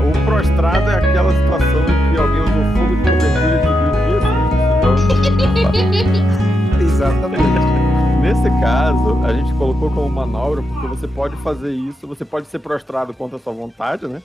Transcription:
Already playing: C#3 E3 G#4
0.14 C#2 C#3 E3 G#4
0.44 C#2 C#4
0.72 G#1 G#3 G#4 D#5
1.01 C#2 C#4 E4 C#5
1.30 G#3 C#4
1.59 B1 C#4 G#4 B4
1.87 C#2 G#3 C#4 A#4
2.17 F#1 E4 G#4
2.46 G#1 G#2 D#3 G#4
2.74 G#1 B3
3.04 D#2 D#3 F#4 C#5
3.20 G#4
3.33 B1 B3 D#4 B4
3.63 D#2 D#3 B3 G#4
3.92 G#1 B3 G#4
4.21 A#1 D#3 B3 A#4
4.51 B1 D#4
4.82 F#1 F#2 F#3 G#4
5.11 F#1 G#3 C#4
5.43 C#2 F#3 G#4
5.75 F#2 G#3 F#4
6.06 F#2 F#3 C#4
6.39 G#2 G#3 G#4
6.72 C#2 F#3 C#4
7.05 A#1 C#4 F#4
7.36 B1 B2 D#3 B3
7.40 F#3 B3 C#4 D#4 F#4
7.44 C#4 F#4

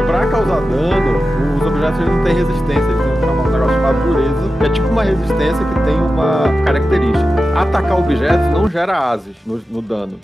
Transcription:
Already playing: E1 E2 D3 E3 G3
0.00 B3 B4
0.22 E2 A4
0.45 D3 G4
0.68 E3
0.91 E1 E2 G4
1.14 D3 B4
1.37 E3
1.60 G3 A4
1.84 B3
2.07 E1 E2 G4
2.30 D3 B4
2.53 E3
2.76 A1 A2 A4
2.99 C3 C5
3.22 E3 B4
3.45 A1 A3 A4
3.68 C4 C5
3.91 A2 B4
4.14 C3 A4
4.37 E3
4.60 A1 A2 A4
4.83 C3 C5
5.06 E3
5.29 A3 B4
5.52 C4
5.76 A1 A2 C5
5.99 C3
6.22 E3 A4
6.45 D2 D3 G4
6.68 F3 A4
6.91 A3 G4
7.14 D2 D4 F4
7.37 A4 D5
7.60 D3 G4
7.83 F3 F4
8.06 A3
8.29 D2 D3 F4
8.52 F3 A4

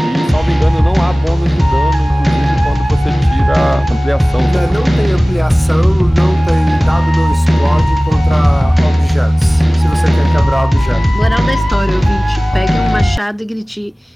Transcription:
Already playing: D#3 A#3 B3 F#4 A#5
0.15 snare
0.29 C#2, kick, crash, ride
0.33 G#5
0.48 snare
0.62 kick, ride
0.79 C#2, kick
0.95 snare, ride
1.27 C#2, ride
1.46 snare
1.59 C#2 A#5, kick, ride
1.92 G#5, ride
2.10 C#2
2.25 snare, ride
2.44 snare
2.57 B1, kick, ride
2.75 ride
2.90 C#2 F#5, kick, ride
3.09 snare
3.22 G#5, kick, ride
3.39 C#2, kick
3.55 snare, ride
3.73 ride
3.87 C#2 F#5, ride
4.20 C#2, kick, ride
4.39 snare
4.53 ride
4.69 C#2, snare
4.85 snare, ride
5.05 snare
5.18 B1, kick, ride
5.50 D#2, kick, ride
5.70 snare
5.83 kick, ride
6.00 D#2, kick
6.16 G#5, snare, ride
6.48 D#2, ride
6.67 snare
6.81 D#2 A#5, kick, ride
7.14 ride
7.31 D#2
7.46 A#5, snare, ride
7.65 snare
7.79 C#2, kick, ride
7.97 ride
8.11 D#2 F#5, kick, ride
8.31 snare
8.44 kick, ride
8.61 D#2, kick
8.77 snare, ride
8.94 ride
9.09 D#2, ride
9.41 D#2, kick, ride
9.60 snare
9.74 ride
9.80 G#5
9.92 D#2, snare
10.06 A#5, snare, ride
10.25 snare
10.38 C#2, kick, ride
10.72 G#1 B5, kick, ride
10.91 snare
11.04 kick, ride
11.22 G#1, kick
11.37 snare, ride
11.70 G#1, ride
11.89 snare
12.02 G#1 G#5, kick, ride
12.35 F#5, ride
12.53 G#1
12.67 snare, ride
12.86 snare
12.99 F#1 F5, kick, ride

